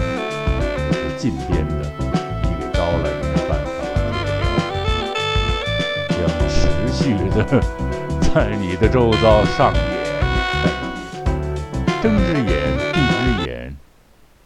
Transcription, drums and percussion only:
0.16 closed hi-hat
0.31 closed hi-hat
0.47 kick, closed hi-hat
0.60 kick, closed hi-hat
0.78 closed hi-hat
0.91 snare
1.08 snare
1.22 open hi-hat
1.39 snare, closed hi-hat
1.52 kick, closed hi-hat
1.70 closed hi-hat
1.83 closed hi-hat
2.01 closed hi-hat
2.14 snare
2.44 kick, closed hi-hat
2.61 closed hi-hat
2.74 kick, closed hi-hat
3.05 closed hi-hat
3.23 closed hi-hat
3.36 snare
3.52 kick, snare, closed hi-hat
3.66 open hi-hat
3.83 snare, closed hi-hat
3.96 kick, closed hi-hat
4.13 closed hi-hat
4.27 closed hi-hat
4.44 kick, closed hi-hat
4.58 snare
4.74 closed hi-hat
4.88 kick, closed hi-hat
5.06 closed hi-hat
5.19 closed hi-hat
5.35 kick, closed hi-hat
5.49 kick, closed hi-hat
5.66 closed hi-hat
5.79 snare
6.10 snare
6.27 snare
6.40 kick, closed hi-hat
6.57 closed hi-hat
6.70 closed hi-hat
6.87 closed hi-hat
7.00 snare
7.18 closed hi-hat
7.31 kick, closed hi-hat
7.48 closed hi-hat
7.62 kick, closed hi-hat
7.79 closed hi-hat
7.92 closed hi-hat
8.10 closed hi-hat
8.22 snare
8.39 kick, snare, closed hi-hat
8.53 open hi-hat
8.70 snare, closed hi-hat
8.83 kick, closed hi-hat
9.00 closed hi-hat
9.14 closed hi-hat
9.30 kick, closed hi-hat
9.44 snare
9.60 closed hi-hat
9.75 kick, closed hi-hat
9.92 closed hi-hat
10.05 closed hi-hat
10.21 kick, closed hi-hat
10.35 kick, closed hi-hat
10.52 closed hi-hat
10.65 snare
10.82 snare
10.96 open hi-hat
11.12 snare, closed hi-hat
11.26 kick, closed hi-hat
11.43 closed hi-hat
11.56 closed hi-hat
11.74 closed hi-hat
11.88 snare
12.05 closed hi-hat
12.18 kick, closed hi-hat
12.36 closed hi-hat
12.49 kick, closed hi-hat
12.67 closed hi-hat
12.79 closed hi-hat
12.97 closed hi-hat
13.10 snare
13.26 kick, snare, closed hi-hat
13.40 open hi-hat

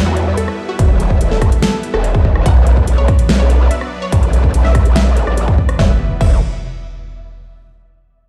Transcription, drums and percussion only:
0.17 closed hi-hat
0.37 closed hi-hat
0.48 cross-stick
0.79 kick, closed hi-hat
1.00 closed hi-hat
1.10 kick
1.21 closed hi-hat
1.31 snare
1.42 kick, cross-stick, closed hi-hat
1.52 closed hi-hat
1.62 snare, closed hi-hat
1.83 closed hi-hat
1.94 cross-stick
2.04 closed hi-hat
2.15 kick
2.25 kick
2.35 cross-stick
2.46 kick, closed hi-hat
2.67 closed hi-hat
2.77 kick
2.87 closed hi-hat
3.08 kick, cross-stick, closed hi-hat
3.19 closed hi-hat
3.29 snare, closed hi-hat
3.50 closed hi-hat
3.71 closed hi-hat
3.81 cross-stick
4.12 kick, closed hi-hat
4.23 closed hi-hat
4.33 closed hi-hat
4.44 kick
4.54 closed hi-hat
4.65 snare
4.75 kick, cross-stick, closed hi-hat
4.85 closed hi-hat
4.96 snare, closed hi-hat
5.17 closed hi-hat
5.27 cross-stick
5.37 closed hi-hat
5.48 kick
5.58 kick
5.69 cross-stick, closed hi-hat
5.79 kick, snare
6.21 kick, crash

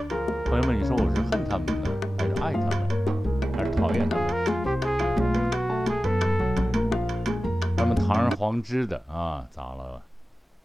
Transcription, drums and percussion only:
0.10 high bongo, high conga, high timbale
0.28 high bongo, high conga
0.46 high conga, high timbale
0.63 high bongo, high conga, high timbale, claves
0.80 high bongo, high conga
0.98 high bongo, low bongo, high conga, high timbale
1.15 high bongo, high conga, high timbale, claves
1.32 high bongo, high conga, high timbale
1.50 high bongo, high conga, high timbale
1.68 high bongo, high conga, high timbale, claves
1.85 high conga, high timbale
2.02 high bongo, high conga
2.19 high bongo, high conga, high timbale, claves
2.36 high bongo, low bongo, high conga, high timbale, low timbale
2.54 high bongo, high conga
2.71 high bongo, high timbale, claves
2.90 high bongo, high conga, high timbale
3.07 high bongo, high conga, high timbale
3.26 high conga
3.42 high bongo, high conga, low timbale, claves
3.54 low timbale
3.59 high bongo, high conga
3.65 low timbale
3.77 high conga, low timbale
3.89 low timbale
3.94 low bongo, high conga, claves
4.00 low timbale
4.11 high bongo, high conga
4.29 high conga, high timbale
4.46 high bongo, high conga, high timbale, claves
4.65 high bongo, high conga
4.82 high bongo, high conga, high timbale
4.99 high bongo, high conga, high timbale, claves
5.17 high bongo, low bongo, high conga, low timbale
5.34 high conga, high timbale
5.52 high bongo, high timbale, claves
5.69 high conga
5.86 high bongo, high conga, high timbale
6.04 high bongo, high conga, high timbale
6.21 high bongo, high conga, low conga, high timbale, claves
6.39 high bongo, high conga
6.57 high bongo, low bongo, high conga, high timbale
6.74 high conga, high timbale, claves
6.92 high bongo, high conga
7.09 high conga, high timbale
7.26 high bongo, high conga, high timbale, claves
7.44 high bongo, high conga
7.61 high bongo, high conga, high timbale
7.78 high bongo, high conga, high timbale, claves
7.97 high bongo, low bongo, high conga
8.14 high conga, high timbale
8.31 high bongo, high timbale, claves

